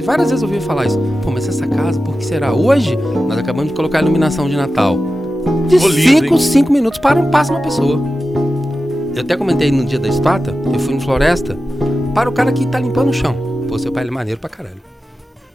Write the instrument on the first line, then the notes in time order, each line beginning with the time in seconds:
fm electric piano
Already playing: D#3 C#4 F4 F#4 A#4
0.17 D#3 C#4 F4 F#4 A#4
0.85 G#2 B3 C#4 D#4 F#4 A#4
1.71 G#2 B3 C#4 D#4 F#4 A4
1.79 A#4
2.47 G#2 B3 C#4 D#4 F#4 A#4
2.58 C#4 A#4
2.86 F4 C#5
3.05 D#4 B4
3.15 F#3 C4 D#4 F#4 A4
4.01 F#3 C4 D#4 F#4 A4
4.78 F#3 C4 D#4 F#4 B4
5.46 E3 B3 D#4 F#4 G#4
6.33 E3 B3 D#4 F#4 G#4
6.91 D#5
7.09 C#3 B3 D#4 F4 G#4
7.20 G#4 F5
7.39 G#5
7.49 F4 C#5 A#5
7.68 D#4 B4
7.77 C#3 B3 D#4 F4 G#4
8.35 C#3 B3 D#4 F4 G#4
9.50 C#3 B3 D#4 F4 G#4
10.08 C#3 B3 D#4 F4 G#4
10.65 C#3 B3 D#4 F4 G4
10.73 G#4
11.81 C#3 B3 D#4 F4 G#4
12.39 B2 C#4 D#4 F#4 A#4
12.96 B2 C#4 D#4 F#4 A#4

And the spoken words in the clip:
E várias vezes eu ouvi falar isso. Pô, mas essa casa, por que será? Hoje, nós acabamos de colocar a iluminação de Natal. De 5, 5 minutos para um, passa uma pessoa. Eu até comentei no dia da estátua, eu fui no Floresta, para o cara que tá limpando o chão. Pô, seu pai é maneiro pra caralho.